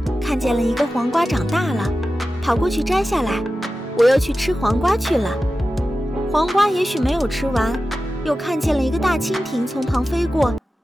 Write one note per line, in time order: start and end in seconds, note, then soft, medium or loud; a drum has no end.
0.06 0.75 G#1 loud
0.06 2.54 D#3 medium
0.06 2.54 G#3 medium
0.06 0.28 B3 medium
0.06 2.54 B3 medium
0.06 0.28 D#4 medium
0.06 2.54 F#4 medium
0.06 0.29 F#4 medium
0.06 0.29 G#4 loud
0.06 kick loud
0.06 closed hi-hat medium
0.41 1.29 B3 medium
0.41 1.30 D#4 medium
0.41 1.30 F#4 medium
0.41 0.50 A#4 medium
0.51 1.34 B4 loud
0.78 clap loud
0.78 closed hi-hat medium
1.14 closed hi-hat soft
1.26 closed hi-hat medium
1.31 1.83 G#2 loud
1.31 kick loud
1.37 closed hi-hat medium
1.49 closed hi-hat medium
1.84 2.54 D#2 loud
1.84 2.50 B3 medium
1.84 2.51 D#4 medium
1.84 2.51 F#4 medium
1.84 2.52 G#4 medium
1.84 kick medium
1.84 closed hi-hat medium
2.03 cross-stick loud
2.21 clap loud
2.21 closed hi-hat medium
2.56 3.42 F#1 loud
2.56 8.59 C#3 medium
2.56 5.74 F#3 medium
2.56 3.13 A3 loud
2.56 5.74 A3 medium
2.56 3.14 C#4 medium
2.56 10.58 E4 medium
2.56 3.14 E4 medium
2.56 3.15 G#4 loud
2.56 kick loud
2.92 closed hi-hat medium
3.27 4.15 A3 medium
3.27 4.15 C#4 medium
3.27 4.16 E4 medium
3.27 4.16 A4 loud
3.46 cross-stick medium
3.63 clap loud
3.63 closed hi-hat medium
3.99 closed hi-hat medium
4.11 closed hi-hat medium
4.17 4.69 F#1 loud
4.17 kick loud
4.23 closed hi-hat soft
4.34 closed hi-hat medium
4.70 5.39 C#2 loud
4.70 5.06 A3 medium
4.70 5.06 C#4 medium
4.70 5.07 E4 medium
4.70 5.08 A4 medium
4.70 kick medium
4.70 closed hi-hat soft
4.88 cross-stick loud
4.88 closed hi-hat medium
5.06 5.24 G#4 medium
5.06 5.23 E5 medium
5.06 clap loud
5.06 closed hi-hat medium
5.25 5.42 E4 medium
5.25 5.42 C#5 medium
5.25 5.74 G#5 medium
5.42 5.59 F#1 loud
5.42 5.60 C#4 medium
5.42 5.60 A4 medium
5.42 kick loud
5.60 5.77 F#1 loud
5.60 5.95 A3 medium
5.60 5.78 F#4 medium
5.60 kick loud
5.77 6.46 E1 loud
5.77 8.60 G#3 medium
5.77 8.60 B3 medium
5.77 5.99 B3 medium
5.77 6.00 C#4 medium
5.77 6.00 F#4 medium
5.77 6.01 G#4 medium
5.77 kick loud
5.77 closed hi-hat medium
6.13 7.01 B3 medium
6.13 7.01 C#4 medium
6.13 7.02 F#4 medium
6.13 7.02 G#4 loud
6.49 clap loud
6.49 closed hi-hat medium
6.85 closed hi-hat soft
6.97 closed hi-hat medium
7.03 7.54 E1 loud
7.03 kick loud
7.09 closed hi-hat medium
7.20 closed hi-hat medium
7.56 8.25 E1 loud
7.56 8.22 B3 medium
7.56 8.22 C#4 medium
7.56 8.23 F#4 medium
7.56 8.23 G#4 medium
7.56 kick medium
7.56 closed hi-hat medium
7.74 cross-stick loud
7.92 clap loud
7.92 closed hi-hat medium
8.63 9.19 C2 loud
8.63 10.58 D3 medium
8.63 8.85 A3 medium
8.63 10.58 A3 medium
8.63 10.58 C4 medium
8.63 8.86 D4 medium
8.63 8.86 E4 medium
8.63 8.87 G4 medium
8.63 kick loud
8.63 closed hi-hat medium
8.99 9.86 A3 loud
8.99 9.87 D4 medium
8.99 9.87 E4 medium
8.99 9.88 G4 loud
9.18 9.34 C3 loud
9.35 clap loud
9.35 closed hi-hat medium
9.71 closed hi-hat soft
9.82 closed hi-hat medium
9.88 10.40 C2 loud
9.88 kick loud
9.94 closed hi-hat medium
10.06 closed hi-hat medium
10.42 10.58 C2 loud
10.42 10.58 A3 medium
10.42 10.58 D4 medium
10.42 10.58 E4 medium
10.42 10.58 A4 medium
10.42 10.58 E5 medium
10.42 kick medium
10.42 closed hi-hat medium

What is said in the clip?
看见了一个黄瓜长大了，跑过去摘下来，我又去吃黄瓜去了。黄瓜也许没有吃完，又看见了一个大蜻蜓从旁飞过。